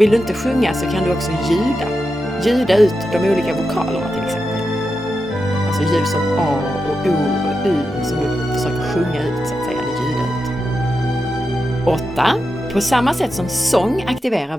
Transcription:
Already playing: A3 A4 A5
0.05 D2 D3 A3 D4 F4 A4 F5 F6
0.28 A3 D4 F4
0.48 A3 D4 F4 A4 G5
0.71 D4 F4 A4
0.93 A3 D4 F4 A4 A5
1.15 D4 F4 D5
1.36 A3 D4 F4 A4 A5 B5
1.59 D4 F4 D5
1.79 A3 D4 F4 A4 A5
2.02 D4 F4 D5
2.22 A3 D4 F4 A4 G5
2.46 D4 F4
2.65 A1 A2 A3 C4 E4 A4 E5 A5 E6
2.89 E3 C4 C5
3.11 A3 C4 A4 C5
3.34 C4 C5
3.56 A3 C4 A4 C5
3.80 C4 A4 C5
4.00 A3 C4 A4 C5 F5 A5 A6
4.24 C4 C5 C6
4.45 A3 C4 A4 C5 E5
4.67 C4 C5
4.88 A3 C4 A4 C5 F5
5.10 C4 C5
5.30 G1 G2 B3 D4 B4 G5 B5 B6
5.53 D3 D4 D5
5.73 B3 D4 B4 G5
5.96 D4 D5
6.17 B3 D4 B4 E5
6.39 D4 D5
6.60 G3 B3 D4 G4 B4 D5 G5 G6
6.83 D4 D5 B5
7.04 B3 D4 B4 D5 E5
7.27 D4 B4 D5
7.49 B3 D4 B4 F5
7.71 B3 D4 D5
7.92 B1 B2 A3 D#4 F#4 A4 F#5 F#6
8.15 F#3 D#4 B4
8.37 B3 D#4 F#4 A4
8.59 D#4 B4
8.81 B3 D#4 F#4 G#4 A4 G#5 G#6
9.02 D#4 A4 B4 A5 A6
9.23 B3 D#4 F#4 A4 B4 D#5 G#5 B5 B6
9.47 D#4 B4 A5
9.68 B3 D#4 F#4 A4 D#5 F#5
9.91 D#4 B4
10.13 B3 D#4 F#4 A4 G5
10.35 D#4 B4
10.56 B1 B2 G3 B3 E4 G4 G5 G6
10.79 G3 E4 B4
11.02 B3 E4 G4
11.24 E4 B4
11.47 B3 E4 G4
11.69 E4 B4
11.90 B3 E4 G4 E5 A5 E6
12.14 E4 B4 G5
12.38 B3 E4 G4 E5 G5
12.61 E4 B4
12.84 B3 E4 G4 E5
13.07 E4 B4
13.29 C2 C3 A3 C4 A4 C5 A5 C6
13.54 C4 E4 C5
13.77 A3 C4 E4 A4
14.01 E4 C5

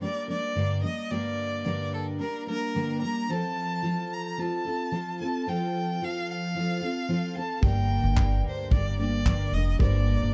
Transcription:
0.01 G3 A#3 D4 A#4 D5
0.27 G3 A#3 D4 A#4 D5
0.55 G2 D3 G3 A#3 D4 A#4
0.82 G3 A#3 D4 A#4 D#5
1.10 G2 D3 G3 A#3 D4 A#4 D5
1.64 G2 D3 G3 A#3 D4 A#4
1.94 A4
2.19 G3 A#3 D4 A#4
2.47 G3 A#3 D4 A#4
2.74 G2 D3 G3 A#3 D4 A#4
3.02 G3 A#3 D4 A#4 A#5
3.29 F3 C4 F4 A4 A5
3.82 F3 C4 F4 A4
4.14 A#5
4.37 F3 C4 F4 A4 A5
4.65 C4 F4 A4
4.91 F3 C4 F4 A4
5.20 C4 F4 A4 A5
5.47 F3 C4 F4 A4 G5
6.01 F3 C4 F4 A4 F5
6.31 F5
6.54 F3 C4 F4 A4
6.80 C4 F4 A4
7.08 F3 C4 F4 A4
7.36 C4 F4 A4 A5
7.61 G1 G2 D3 G3 A#3 D4 G4 A#4 G5, kick
7.66 D5
8.04 G1
8.17 G2 D3 G3 A#3 D4 A#4, kick, clap
8.43 D2
8.48 C5
8.71 G1 G3 A#3 D4 A#4 D5, kick
8.98 G3 A#3 D4 A#4 D5
9.25 G2 D3 G3 A#3 D4 A#4, kick, clap
9.52 F1 A#3 D4 A#4 D#5
9.57 G3
9.79 G1 G2 D3 G3 A#3 D4 G4 A#4 C5 D5, kick
10.22 G1

